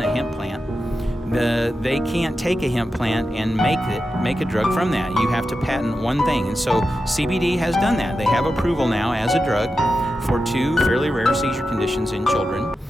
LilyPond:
<<
  \new Staff \with { instrumentName = "Grand piano" } { \time 6/8 \key ees \minor \tempo 4. = 39 ees''4. r4. | \key b \minor fis''4 d'''8 cis'''4 b''8 | a''4 g''8 b''4 fis''8 | ais''4 fis'''8 e'''4 d'''8 | }
  \new Staff \with { instrumentName = "Grand piano" } { \time 6/8 \key ees \minor ees,8 bes,8 <bes ees'>8 <bes ees'>8 ges8 <bes ees'>8 | \key b \minor b,,8 fis,8 fis8 b8 d'8 b8 | b,,8 b,8 g8 cis'8 e'8 cis'8 | ais,,8 ais,8 fis8 cis'8 fis'8 cis'8 | }
>>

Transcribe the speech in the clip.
a hemp plant, the they can't take a hemp plant and make it make a drug from that. You have to patent one thing, and so CBD has done that. They have approval now as a drug for two fairly rare seizure conditions in children,